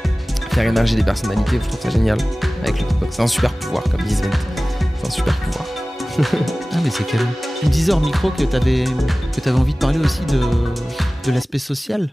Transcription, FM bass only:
X:1
M:4/4
L:1/16
Q:"Swing 16ths" 1/4=126
K:F#m
V:1 name="FM bass" clef=bass
F,,, z F,,, z A,,, z F,,,4- F,,, A,,,2 F,,, z2 | F,,, z F,,, z A,,, z F,,,4- F,,, z4 z | F,,, z F,,, z A,,, z F,,,4- F,,, A,,,2 F,,, z2 | z16 |
F,,, z F,,, z A,,, z F,,,4- F,,, A,,,2 F,,, z2 | F,,, z F,,, z A,,, z F,,,4- F,,, z4 z |]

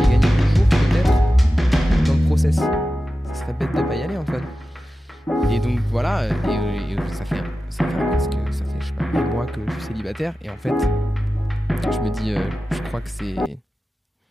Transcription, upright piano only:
X:1
M:4/4
L:1/16
Q:"Swing 16ths" 1/4=89
K:G#phr
V:1 name="Upright piano"
z6 [F,B,DG] z8 [F,B,DG] | z6 [E,B,CG] z8 [E,B,CG] | z6 [F,B,DG] z8 [F,B,DG] | z6 [E,B,CG] z8 [E,B,CG] |
z6 [F,B,DG] z8 [F,B,DG] |]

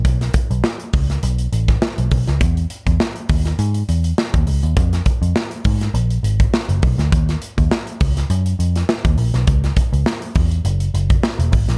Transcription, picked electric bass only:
X:1
M:4/4
L:1/16
Q:"Swing 16ths" 1/4=102
K:Ebm
V:1 name="Picked electric bass" clef=bass
=B,,,2 z B,,, z2 ^C,,2 B,,,2 =A,,,2 z B,,, B,,, C,, | =E,,2 z E,, z2 ^D,,2 ^G,,2 E,,2 z D,, _D,, ^D,, | F,,2 z F,, z2 A,,2 B,,,2 A,,,2 z G,,, C,, =D,, | E,,2 z E,, z2 D,,2 G,,2 F,,2 z E,, B,,, C,, |
D,,2 z D,, z2 _F,,2 G,,,2 G,,,2 z _F,,, A,,, B,,, |]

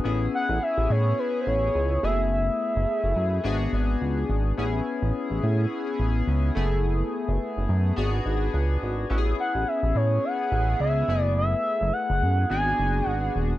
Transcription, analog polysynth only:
X:1
M:4/4
L:1/8
Q:"Swing 16ths" 1/4=106
K:A
V:1 name="Analog polysynth"
[B,CEG]6- [B,CEG] [A,B,EG]- | [A,B,EG]4 [B,DFG]4 | [B,CEG]6- [B,CEG] [A,B,EG]- | [A,B,EG]4 [B,DFG]4 |
[B,CEFG]6- [B,CEFG] [A,B,EG]- | [A,B,EG]4 [B,DFG]4 |]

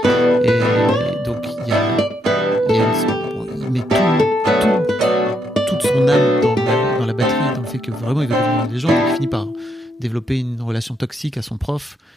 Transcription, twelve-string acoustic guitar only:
X:1
M:4/4
L:1/16
Q:"Swing 16ths" 1/4=109
K:Em
V:1 name="Twelve-string acoustic guitar" clef=bass
[E,,B,,E,G,DE]2 [E,,B,,E,]2 [E,,B,,E,G,DE]2 [E,,B,,] [E,,B,,E,]2 [E,,B,,E,] [E,,B,,E,] [E,,B,,E,] [E,,B,,E,G,DE]2 [E,,B,,E,]2 | [E,,B,,E,G,DE]2 [E,,B,,E,]2 [E,,B,,E,G,DE]2 [E,,B,,E,] [E,,B,,E,]2 [E,,B,,E,] [E,,B,,E,] [E,,B,,E,] [E,,B,,E,G,DE]2 [E,,B,,E,]2 | [B,,F,A,DF]2 [B,,F,]2 [B,,F,A,DF]2 [B,,F,] [B,,F,]2 [B,,F,] [B,,F,] [B,,F,] [B,,F,A,DF]2 [D,A,]2 | [D,A,CG]2 [D,A,]2 [D,A,CG]2 [D,A,] [D,A,]2 [D,A,] [D,A,] [D,A,] [D,A,CG]2 [D,A,]2 |
[E,,B,,E,G,DE]2 z12 z2 |]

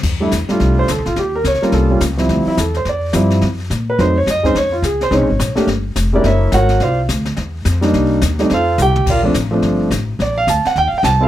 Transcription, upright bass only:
X:1
M:4/4
L:1/8
Q:"Swing" 1/4=213
K:F
V:1 name="Upright bass" clef=bass
F,,2 E,, z C,,2 (3D,, C,, A,,, | _E,,2 _D,, z C,,2 D,,2 | D,, z E,,2 F,,2 G,,2 | _G,,2 B,,2 F,,2 G,,2 |
F,,2 _D,,2 (3C,, B,,, _A,,, B,,, z | G,,,2 F,,,2 _G,,,2 _A,,,2 | C,,2 D,,2 E,,2 F,,2 | C,,2 _E,,2 F,,2 C,,2 |
B,,,2 A,,,2 G,,,2 A,,,2 | B,,,2 D,, z _E,, z C,,2 |]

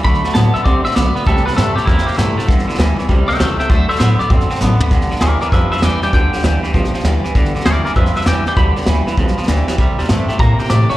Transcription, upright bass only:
X:1
M:4/4
L:1/8
Q:"Swing" 1/4=197
K:G
V:1 name="Upright bass" clef=bass
D,, F,, A,, z C, z B,,, z | C,, z G,, z E,, z G,, z | G,,, B,,, D,, z C,, z ^C,, z | D,, z A,, z F,, z A,,, z |
G,,, B,,, D,, z =F,, z E,, z | D,, z D,, z B,,, z D,, z | G,,, B,,, D,, z =F,, z E,, z | D,, z D,, z B,,, z D,, z |
C,, E,, G,, z A,, z A,, z |]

